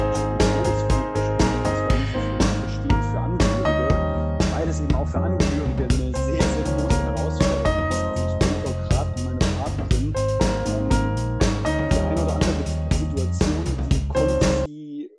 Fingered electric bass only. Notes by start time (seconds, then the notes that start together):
Already playing: G#1
0.15 G#1
0.40 G#1
0.65 G#1
1.15 G#1
1.40 A#1
1.65 G1
1.90 G#1
2.15 G#1
2.40 G#1
2.65 G#1
2.90 G#1
3.15 A#1
3.40 G#1
3.65 D2
3.90 D#2
4.15 D#2
4.40 D#2
4.65 D#2
4.90 D#2
5.15 F2
5.40 D#2
5.65 C2
5.90 C#2
6.16 C#2
6.40 C#2
6.66 C#2
6.91 C#2
7.16 D#2
7.41 C#2
7.66 F1
8.16 F1
8.41 F1
8.66 F1
8.91 F1
9.16 F1
9.41 F1
9.66 G1
9.91 G#1
10.16 G#1
10.41 G#1
10.66 G#1
10.91 G#1
11.16 A#1
11.41 G#1
11.66 D2
11.91 D#2
12.16 D#2
12.41 D#2
12.66 D#2
12.91 D#2
13.16 F2
13.41 D#2
13.66 C2
13.91 C#2
14.16 C#2
14.41 C#2